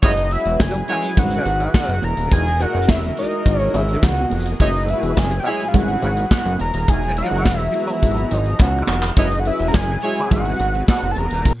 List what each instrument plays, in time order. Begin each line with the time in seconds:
0.03 analog synth bass F#1, analog synth pad F#3 E4 G#4 B4, analog polysynth G#3 C#4 E4 F#4 B4, horn section G#3 E4 C#5, analog synth lead D#5, kick, closed hi-hat, muted conga
0.17 closed hi-hat
0.31 analog polysynth G#3 C#4 E4 F#4 B4, analog synth lead E5, closed hi-hat
0.46 analog synth bass E1, closed hi-hat
0.60 analog synth bass F#1, analog synth lead G#5, kick, snare, clap, high conga
0.74 closed hi-hat
0.88 analog polysynth G#3 C#4 E4 F#4 A#4, horn section G#3 E4 C#5, analog synth lead G#5, closed hi-hat
0.96 analog polysynth B4
1.02 closed hi-hat
1.17 analog synth bass G#1, analog synth lead F#5, kick, closed hi-hat, low conga
1.31 closed hi-hat
1.45 analog synth bass G#1, closed hi-hat, muted conga
1.60 closed hi-hat
1.74 analog synth lead F#5, kick, snare, clap, high conga
1.89 analog synth bass F#1, closed hi-hat
2.02 analog synth bass E1, analog synth lead A#5, closed hi-hat, high conga
2.17 analog synth bass D#1, closed hi-hat
2.31 analog synth bass E1, analog synth pad E3 F#4 G#4 A#4 D#5, analog polysynth G#3 D#4 E4 F#4 A#4, analog synth lead G#5, kick, closed hi-hat, muted conga
2.46 closed hi-hat
2.60 analog polysynth G#3 D#4 E4 F#4 A#4, analog synth lead F#5, closed hi-hat
2.75 analog synth bass F#1, closed hi-hat
2.88 analog synth bass E1, analog synth lead E5, kick, snare, clap, high conga
3.03 closed hi-hat
3.17 analog polysynth G#3 D#4 E4 F#4 A#4, analog synth lead D#5, closed hi-hat
3.31 closed hi-hat
3.46 analog synth bass G#1, kick, closed hi-hat, muted conga
3.60 analog synth lead C#5, closed hi-hat
3.74 analog synth bass G#1, analog synth lead E5, closed hi-hat, muted conga
3.89 closed hi-hat
4.03 analog synth bass C#2, analog synth lead F#5, kick, snare, clap, high conga
4.17 closed hi-hat
4.30 analog synth bass F1, closed hi-hat, high conga
4.46 closed hi-hat
4.60 analog synth bass F#1, analog synth pad F#3 E4 B4, analog polysynth G#3 C#4 E4 F#4 B4, horn section G#3 E4 C#5, analog synth lead D#5, kick, closed hi-hat, muted conga
4.75 closed hi-hat
4.88 analog polysynth G#3 C#4 E4 F#4 B4, analog synth lead E5, closed hi-hat
5.03 analog synth bass E1, closed hi-hat
5.17 analog synth bass F#1, analog synth lead G#5, kick, snare, clap, high conga
5.31 closed hi-hat
5.40 analog synth lead G5
5.45 analog polysynth G#3 C#4 E4 F#4 G#4, horn section G#3 E4 C#5, analog synth lead G#5, closed hi-hat
5.59 closed hi-hat
5.68 analog synth lead F5
5.74 analog synth bass G#1, analog synth lead F#5, kick, closed hi-hat, muted conga, low conga
5.88 closed hi-hat
6.03 analog synth bass G#1, closed hi-hat, muted conga
6.17 closed hi-hat
6.31 analog synth lead F#5, kick, snare, clap, high conga
6.45 analog synth bass F#1, closed hi-hat
6.59 analog synth bass E1, analog synth lead A#5, closed hi-hat, high conga
6.74 analog synth bass D#1, closed hi-hat
6.88 analog synth bass E1, analog synth pad E3 E4 F#4 A#5, analog polysynth G#3 D#4 E4 F#4 A#4, analog synth lead G#5, kick, closed hi-hat, muted conga
7.03 closed hi-hat
7.16 analog polysynth G#3 D#4 E4 F#4 C#5, analog synth lead F#5, closed hi-hat
7.31 analog synth bass F#1, closed hi-hat
7.45 analog synth bass E1, kick, snare, clap, high conga
7.59 analog synth lead E5, closed hi-hat
7.74 analog polysynth G#3 B3 E4 F#4 B4, analog synth lead E5, closed hi-hat
7.88 closed hi-hat
8.03 analog synth bass G#1, kick, closed hi-hat
8.17 closed hi-hat
8.31 analog synth bass G#1, analog synth lead D#5, closed hi-hat, muted conga
8.46 closed hi-hat
8.60 analog synth bass C#2, analog synth lead F#5, kick, clap, high conga
8.87 analog synth bass F1, clap, high conga
9.02 clap
9.16 analog synth bass F#1, analog synth pad F#3 E4 G#4 B4, analog polysynth G#3 C#4 E4 F#4 B4, horn section G#3 E4 C#5, analog synth lead D#5, kick, closed hi-hat, muted conga
9.32 closed hi-hat
9.40 analog synth lead F#5
9.45 analog polysynth G#3 C#4 E4 F#4 B4, analog synth lead E5, closed hi-hat
9.60 analog synth bass E1, closed hi-hat
9.68 analog synth lead A#5
9.74 analog synth bass F#1, analog synth lead G#5, kick, snare, clap, high conga
9.88 closed hi-hat
10.02 analog polysynth G#3 C#4 E4 F#4 G#4, horn section G#3 E4 C#5, analog synth lead G#5, closed hi-hat
10.16 closed hi-hat
10.31 analog synth bass G#1, analog synth lead F#5, kick, closed hi-hat, low conga
10.45 closed hi-hat
10.60 analog synth bass G#1, closed hi-hat, muted conga
10.74 closed hi-hat
10.88 analog synth lead F#5, kick, snare, clap, high conga
11.03 analog synth bass F#1, closed hi-hat
11.11 analog synth lead A5
11.16 analog synth bass E1, analog synth lead A#5, closed hi-hat, high conga
11.31 analog synth bass D#1, closed hi-hat
11.45 analog synth bass E1, analog synth pad E3 F#4 A#4 D#5, analog polysynth G#3 D#4 E4 F#4 A#4, kick, closed hi-hat, muted conga